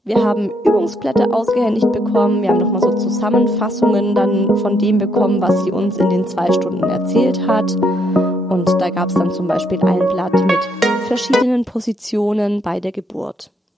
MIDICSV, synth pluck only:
0, 0, Header, 1, 2, 480
1, 0, Start_track
1, 0, Key_signature, 5, "minor"
1, 0, Tempo, 666667
1, 114, Time_signature, 4, 2, 24, 8
1, 8227, End_track
2, 0, Start_track
2, 0, Title_t, "Synth pluck"
2, 0, Program_c, 0, 84
2, 110, Note_on_c, 0, 70, 94
2, 207, Note_off_c, 0, 70, 0
2, 478, Note_on_c, 0, 68, 79
2, 563, Note_off_c, 0, 68, 0
2, 832, Note_on_c, 0, 70, 70
2, 928, Note_off_c, 0, 70, 0
2, 1066, Note_on_c, 0, 71, 101
2, 1415, Note_off_c, 0, 71, 0
2, 1551, Note_on_c, 0, 70, 81
2, 1647, Note_off_c, 0, 70, 0
2, 1792, Note_on_c, 0, 68, 81
2, 1888, Note_off_c, 0, 68, 0
2, 2034, Note_on_c, 0, 71, 95
2, 2129, Note_off_c, 0, 71, 0
2, 2402, Note_on_c, 0, 70, 73
2, 2486, Note_off_c, 0, 70, 0
2, 2754, Note_on_c, 0, 70, 74
2, 2849, Note_off_c, 0, 70, 0
2, 2996, Note_on_c, 0, 71, 92
2, 3340, Note_off_c, 0, 71, 0
2, 3954, Note_on_c, 0, 73, 97
2, 4049, Note_off_c, 0, 73, 0
2, 4320, Note_on_c, 0, 70, 74
2, 4405, Note_off_c, 0, 70, 0
2, 4672, Note_on_c, 0, 73, 83
2, 4768, Note_off_c, 0, 73, 0
2, 4916, Note_on_c, 0, 75, 96
2, 5260, Note_off_c, 0, 75, 0
2, 5396, Note_on_c, 0, 73, 80
2, 5490, Note_off_c, 0, 73, 0
2, 5636, Note_on_c, 0, 70, 82
2, 5730, Note_off_c, 0, 70, 0
2, 5874, Note_on_c, 0, 75, 97
2, 5969, Note_off_c, 0, 75, 0
2, 6241, Note_on_c, 0, 73, 79
2, 6325, Note_off_c, 0, 73, 0
2, 6594, Note_on_c, 0, 73, 74
2, 6689, Note_off_c, 0, 73, 0
2, 6836, Note_on_c, 0, 75, 80
2, 6930, Note_off_c, 0, 75, 0
2, 7204, Note_on_c, 0, 73, 78
2, 7287, Note_off_c, 0, 73, 0
2, 7555, Note_on_c, 0, 73, 84
2, 7649, Note_off_c, 0, 73, 0
2, 7793, Note_on_c, 0, 70, 94
2, 7972, Note_off_c, 0, 70, 0
2, 8161, Note_on_c, 0, 71, 77
2, 8227, Note_off_c, 0, 71, 0
2, 8227, End_track
0, 0, End_of_file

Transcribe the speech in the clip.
Wir haben Übungsblätter ausgehändigt bekommen. Wir haben nochmal so Zusammenfassungen dann von dem bekommen, was sie uns in den zwei Stunden erzählt hat. Und da gab's dann zum Beispiel ein Blatt mit verschiedenen Positionen bei der Geburt.